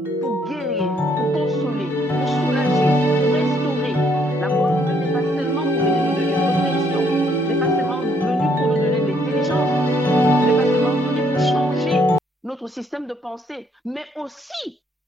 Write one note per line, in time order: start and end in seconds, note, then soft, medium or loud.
0.00 1.00 E3 medium
0.00 0.78 F#3 medium
0.00 1.00 C#4 soft
0.05 0.30 F#4 soft
0.05 0.30 A#4 soft
0.23 0.48 A#5 medium
0.42 1.00 E4 soft
0.60 0.85 A#4 soft
0.60 0.85 C#5 medium
0.79 2.64 F#3 medium
0.79 1.04 A#5 medium
0.98 2.08 D3 medium
0.98 4.46 B3 medium
0.98 1.11 D4 soft
0.98 4.46 A4 medium
0.98 1.22 A5 medium
1.17 1.30 D4 soft
1.17 1.41 A4 medium
1.34 1.49 D4 soft
1.34 1.59 B4 soft
1.34 1.59 B4 medium
1.53 1.78 C#4 medium
1.53 1.67 D4 soft
1.72 1.96 D4 medium
1.72 1.86 D4 soft
1.90 2.04 D4 medium
1.90 2.15 A4 medium
2.09 2.82 D3 medium
2.09 2.23 D4 medium
2.09 2.33 F#4 medium
2.09 2.34 F#5 medium
2.28 4.12 C#4 medium
2.28 2.41 D4 medium
2.47 2.60 D4 medium
2.47 2.71 B4 medium
2.65 4.49 F#3 medium
2.65 2.78 D4 medium
2.65 2.89 A4 medium
2.65 2.89 F#5 medium
2.83 3.93 D3 medium
2.83 2.96 D4 medium
2.83 3.08 A5 medium
3.02 3.15 D4 medium
3.02 3.26 A4 medium
3.20 3.33 D4 medium
3.20 3.45 B4 soft
3.20 3.45 B4 medium
3.39 3.63 C#4 medium
3.39 3.53 D4 medium
3.57 3.82 D4 medium
3.57 3.71 D4 medium
3.76 3.89 D4 soft
3.76 4.00 A4 medium
3.94 4.70 D3 medium
3.94 4.07 D4 soft
3.94 4.18 F#4 medium
3.94 4.19 F#5 medium
4.13 5.97 C#4 medium
4.13 4.26 D4 soft
4.32 4.45 D4 soft
4.32 4.56 B4 medium
4.49 4.70 F#3 medium
4.49 4.74 A4 medium
4.49 4.74 F#5 medium
4.68 5.79 E3 medium
4.68 8.16 C#4 medium
4.68 4.82 C#4 soft
4.68 4.93 G5 medium
4.68 8.16 G5 medium
4.87 5.00 C#4 soft
4.87 5.11 G4 medium
5.05 5.19 C#4 soft
5.05 5.30 A4 medium
5.05 5.30 A4 soft
5.24 5.48 C#4 medium
5.24 5.37 C#4 medium
5.42 5.56 C#4 medium
5.42 5.67 E4 medium
5.61 5.75 C#4 medium
5.61 5.85 G4 medium
5.79 6.53 E3 medium
5.79 5.93 C#4 medium
5.79 6.04 F#4 medium
5.79 6.04 F#5 medium
5.98 7.83 C#4 medium
5.98 6.11 C#4 medium
6.17 6.30 C#4 medium
6.17 6.41 A4 medium
6.35 8.20 F#3 medium
6.35 6.48 C#4 medium
6.35 6.60 G4 medium
6.35 6.59 F#5 medium
6.54 7.64 E3 medium
6.54 6.67 C#4 medium
6.54 6.78 G5 medium
6.72 6.85 C#4 medium
6.72 6.96 G4 medium
6.91 7.04 C#4 medium
6.91 7.15 A4 medium
7.09 7.33 C#4 medium
7.09 7.23 C#4 medium
7.28 7.42 C#4 medium
7.28 7.52 E4 medium
7.46 7.60 C#4 medium
7.46 7.70 G4 medium
7.65 8.41 E3 medium
7.65 7.79 C#4 soft
7.65 7.89 F#4 medium
7.65 7.89 F#5 medium
7.84 8.41 C#4 medium
7.84 7.97 C#4 soft
8.02 8.16 C#4 soft
8.02 8.26 A4 medium
8.21 10.04 F#3 medium
8.21 8.45 G4 medium
8.21 8.45 F#5 medium
8.39 9.49 D3 medium
8.39 11.87 B3 medium
8.39 8.52 D4 soft
8.39 11.87 A4 medium
8.39 8.63 A5 medium
8.57 8.71 D4 soft
8.57 8.82 A4 medium
8.76 8.89 D4 soft
8.76 9.00 B4 medium
8.95 9.19 C#4 medium
8.95 9.08 D4 medium
9.13 9.37 D4 medium
9.13 9.27 D4 medium
9.31 9.45 D4 medium
9.31 9.56 A4 medium
9.31 9.56 C#5 medium
9.50 10.23 D3 medium
9.50 9.63 D4 medium
9.50 9.74 F#4 medium
9.50 9.74 F#5 medium
9.68 11.53 C#4 medium
9.68 9.82 D4 medium
9.87 10.00 D4 medium
9.87 10.11 B4 medium
10.05 11.90 F#3 medium
10.05 10.19 D4 medium
10.05 10.29 A4 medium
10.05 10.30 F#5 medium
10.24 11.34 D3 medium
10.24 10.37 D4 medium
10.24 10.48 A5 medium
10.42 10.56 D4 medium
10.42 10.67 A4 medium
10.61 10.74 D4 medium
10.61 10.85 B4 medium
10.79 11.04 C#4 medium
10.79 10.92 D4 medium
10.98 11.22 D4 medium
10.98 11.11 D4 medium
11.16 11.30 D4 medium
11.16 11.41 A4 medium
11.16 11.41 C#5 medium
11.34 12.11 D3 medium
11.34 11.48 D4 medium
11.34 11.59 F#4 medium
11.34 11.59 F#5 medium
11.53 12.18 C#4 medium
11.53 11.67 D4 soft
11.72 11.85 D4 soft
11.72 11.96 B4 medium
11.91 12.18 F#3 medium
11.91 12.15 A4 medium
11.91 12.15 F#5 medium
12.09 12.18 E3 medium
12.09 12.18 E4 soft
12.09 12.18 E4 medium
12.09 12.18 F#4 medium
12.09 12.18 A5 medium